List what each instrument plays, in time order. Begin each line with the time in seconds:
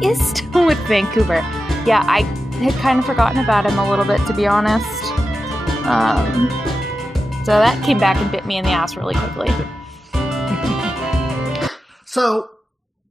Already playing: fingered electric bass C3
0.02 nylon-string guitar E3 C4 D4 G4, closed hi-hat, low conga
0.12 low conga
0.19 fingered electric bass D2, nylon-string guitar F3 A3 D4 A4, kick, closed hi-hat, high conga, low conga, low agogo
0.37 closed hi-hat
0.45 low conga
0.53 nylon-string guitar F3 A3 A4, clean electric guitar F5, snare, closed hi-hat, low agogo
0.62 clean electric guitar E5, low conga
0.69 fingered electric bass D2, clean electric guitar D5, snare, closed hi-hat, high conga, low conga
0.78 clean electric guitar C5
0.86 clean electric guitar D5, closed hi-hat, low agogo
0.93 low conga
1.01 nylon-string guitar F3 A3 D4 A4, closed hi-hat, low agogo
1.11 clean electric guitar B4
1.19 fingered electric bass D2, clean electric guitar A4, kick, closed hi-hat, high conga, low conga
1.27 clean electric guitar D4, low conga
1.35 clean electric guitar F4, closed hi-hat, low agogo
1.43 clean electric guitar A4, low conga
1.51 nylon-string guitar F3 A3 D4 A4, clean electric guitar A4, closed hi-hat, low conga
1.60 clean electric guitar G4, low conga
1.69 fingered electric bass D3, clean electric guitar E4, kick, snare, closed hi-hat, high conga, low conga, low agogo
1.78 clean electric guitar D4, low conga
1.85 clean electric guitar F4, closed hi-hat, low agogo
1.95 low conga
2.02 nylon-string guitar F3 A3 A4, closed hi-hat
2.19 fingered electric bass C2, nylon-string guitar E3 C4 D4 G4, kick, closed hi-hat, high conga, low conga, low agogo
2.35 closed hi-hat, low conga
2.45 low conga
2.51 nylon-string guitar E3 C4 D4 G4, snare, closed hi-hat, low agogo
2.61 low conga
2.68 fingered electric bass C2, snare, closed hi-hat, high conga, low conga
2.77 clean electric guitar D#5, low conga
2.85 clean electric guitar E5, closed hi-hat, low agogo
2.93 clean electric guitar D5, low conga
3.01 nylon-string guitar E3 C4 D4, clean electric guitar C5, closed hi-hat, low agogo
3.05 nylon-string guitar G4
3.10 clean electric guitar B4
3.18 fingered electric bass C2, clean electric guitar C5, kick, closed hi-hat, high conga, low conga
3.28 clean electric guitar B4
3.35 clean electric guitar A4, closed hi-hat, low conga, low agogo
3.44 clean electric guitar G#4, low conga
3.52 nylon-string guitar E3 C4 D4, muted clean electric guitar stroke, closed hi-hat
3.56 nylon-string guitar G4
3.61 clean electric guitar G#4
3.68 fingered electric bass C3, clean electric guitar A4, snare, closed hi-hat, high conga, low conga, low agogo
3.77 clean electric guitar B4, low conga
3.84 clean electric guitar C5, closed hi-hat, low agogo
3.94 clean electric guitar E4, low conga
4.01 nylon-string guitar E3 C4 D4, clean electric guitar G4, closed hi-hat, low conga
4.05 nylon-string guitar G4
4.10 clean electric guitar C5, low conga
4.17 fingered electric bass D2, nylon-string guitar F3 A3 D4, clean electric guitar D5, muted nylon-string guitar stroke, kick, closed hi-hat, high conga, low conga, low agogo
4.26 clean electric guitar F5
4.34 closed hi-hat, low conga
4.44 low conga
4.50 nylon-string guitar F3 A3 D4 A4, closed hi-hat, low agogo
4.61 low conga
4.67 fingered electric bass D2, snare, closed hi-hat, high conga, low conga
4.76 clean electric guitar B4, low conga
4.84 clean electric guitar A4, closed hi-hat, low agogo
4.92 clean electric guitar B4, low conga
5.00 nylon-string guitar F3 A3 D4 A4, clean electric guitar C5, closed hi-hat, low agogo
5.10 clean electric guitar D5
5.17 fingered electric bass D2, clean electric guitar F5, kick, closed hi-hat, high conga, low conga
5.27 clean electric guitar E5
5.33 clean electric guitar D5, closed hi-hat, low conga, low agogo
5.43 clean electric guitar C5, low conga
5.49 nylon-string guitar F3 A3 D4 A4, clean electric guitar D5, closed hi-hat
5.60 clean electric guitar F4
5.67 fingered electric bass D3, clean electric guitar A4, kick, snare, closed hi-hat, high conga, low conga, low agogo
5.75 clean electric guitar D5, low conga
5.83 clean electric guitar F5, closed hi-hat, low conga, low agogo
5.92 clean electric guitar G5, low conga
5.98 nylon-string guitar F3 A3 D4, clean electric guitar E5, closed hi-hat, low conga
6.02 nylon-string guitar A4
6.08 clean electric guitar F5, low conga
6.16 fingered electric bass C2, nylon-string guitar E3 C4 D4 G4, clean electric guitar E5, kick, closed hi-hat, high conga, low conga, low agogo
6.25 clean electric guitar D5
6.33 clean electric guitar C5, closed hi-hat, low conga
6.42 clean electric guitar B4, low conga
6.49 nylon-string guitar E3 C4 D4 G4, clean electric guitar C5, snare, closed hi-hat, low agogo
6.58 clean electric guitar E4
6.65 fingered electric bass C2, clean electric guitar G4, snare, closed hi-hat, high conga, low conga
6.73 clean electric guitar B4, low conga
6.82 closed hi-hat, low agogo
6.90 low conga
6.98 nylon-string guitar E3 C4 D4 G4, closed hi-hat, low agogo
7.15 fingered electric bass C2, kick, closed hi-hat, high conga, low conga
7.32 closed hi-hat, low conga, low agogo
7.40 low conga
7.48 nylon-string guitar E3 C4 D4 G4, clean electric guitar D5, closed hi-hat
7.57 clean electric guitar F5
7.64 fingered electric bass C3, clean electric guitar A5, snare, closed hi-hat, high conga, low conga, low agogo
7.74 muted clean electric guitar stroke, low conga
7.81 clean electric guitar G5, closed hi-hat, low conga, low agogo
7.89 clean electric guitar C5, low conga
7.96 nylon-string guitar E3 C4 D4, clean electric guitar E5, closed hi-hat, low conga
8.01 nylon-string guitar G4
8.06 clean electric guitar G5, low conga
8.14 fingered electric bass D2, nylon-string guitar F3 A3 D4, clean electric guitar A4 D5 F5, kick, snare, high conga, low agogo
8.63 fingered electric bass D2, nylon-string guitar F3 A3 D4, clean electric guitar A4 D5 F5, kick, snare, high conga, low agogo
9.14 fingered electric bass D2, nylon-string guitar F3 A3 D4, clean electric guitar A4 D5 F5, kick, snare, high conga, low agogo
9.47 fingered electric bass D2, nylon-string guitar F3 A3 D4, clean electric guitar A4 D5 F5, kick, snare, high conga, low agogo
10.13 fingered electric bass C3, nylon-string guitar C4 D4 G4, tenor saxophone D4, clean electric guitar D5, muted nylon-string guitar stroke, kick, closed hi-hat, high conga, low conga, low agogo
10.17 alto saxophone G3
10.31 clean electric guitar E5, closed hi-hat, low conga
10.39 low conga
10.47 nylon-string guitar E3 C4 D4 G4, tenor saxophone E4, closed hi-hat, low agogo
10.51 alto saxophone C4
10.56 low conga
10.63 fingered electric bass C3, clean electric guitar C5, snare, closed hi-hat, high conga, low conga
10.67 alto saxophone E4, tenor saxophone G4
10.72 low conga
10.79 tenor saxophone F4, clean electric guitar D5, closed hi-hat, low agogo
10.85 alto saxophone D4, low conga
10.95 nylon-string guitar E3 C4 D4 G4, clean electric guitar C5, closed hi-hat, low agogo
11.00 alto saxophone C4, tenor saxophone E4
11.13 fingered electric bass C3, clean electric guitar C5, kick, closed hi-hat, high conga, low conga
11.29 clean electric guitar D5, closed hi-hat, low conga, low agogo
11.34 alto saxophone A3, tenor saxophone C4
11.38 low conga
11.44 nylon-string guitar E3 C4 D4 G4, clean electric guitar C5, closed hi-hat
11.50 alto saxophone B3, tenor saxophone D4
11.61 fingered electric bass C3, clean electric guitar D5, snare, closed hi-hat, high conga, low conga, low agogo